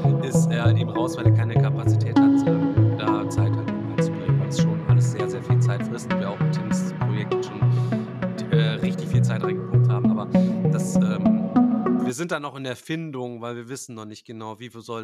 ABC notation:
X:1
M:4/4
L:1/8
Q:1/4=99
K:Bmix
V:1 name="Synth arpeggio sound" clef=bass
C, E, A,, E A,, C, A,, C | E, A,, E A,, G, E, C, E, | B,, F B,, A, F, D, F, B,, | F B,, A, F, D, F, B,, F |
B,, A, F, D, F, A, B, F |]